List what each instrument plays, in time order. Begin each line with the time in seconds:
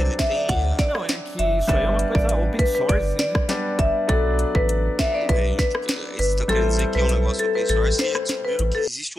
Already playing: grand piano F#3 C4 D4 A4 D5
0.19 marimba E5, kick, snare, closed hi-hat
0.35 marimba D5
0.49 sub bass D2, marimba F#5, kick, closed hi-hat
0.79 marimba D5, kick, snare, closed hi-hat
0.95 cross-stick
1.09 snare, closed hi-hat
1.39 sub bass F#1, marimba E5, closed hi-hat
1.67 sub bass G1, grand piano G3 B3 D4 B4 D5, marimba E5, kick, closed hi-hat
1.99 closed hi-hat
2.15 sub bass A1, marimba D5, kick
2.29 closed hi-hat
2.59 marimba B4, kick, closed hi-hat
2.75 marimba B4
2.89 sub bass G1, marimba D5, kick, closed hi-hat
3.19 marimba D5, snare, closed hi-hat
3.35 kick, cross-stick
3.48 grand piano G3 B3 D4 B4 D5, snare, closed hi-hat
3.79 sub bass G1, marimba E5, kick, closed hi-hat
4.08 sub bass B1, grand piano F#3 B3 D4 B4 D5, marimba A4, kick, closed hi-hat
4.39 closed hi-hat
4.55 sub bass A1, marimba B4, kick
4.69 closed hi-hat
4.99 marimba E5, kick, snare, closed hi-hat
5.15 marimba D5
5.29 sub bass B1, marimba B4, kick, closed hi-hat
5.59 marimba B4, kick, snare, closed hi-hat
5.75 cross-stick
5.89 snare, closed hi-hat
6.19 sub bass G1, marimba B4, closed hi-hat
6.48 sub bass A1, grand piano G3 C4 E4 A4 C5, marimba A4, closed hi-hat
6.79 closed hi-hat
6.95 sub bass B1, marimba B4
7.09 closed hi-hat
7.39 marimba A4, closed hi-hat
7.55 marimba B4
7.69 sub bass A1, marimba A4, closed hi-hat
7.99 marimba C5, snare, closed hi-hat
8.15 cross-stick
8.29 snare, closed hi-hat
8.45 marimba B4
8.59 sub bass A1, closed hi-hat
8.75 marimba A4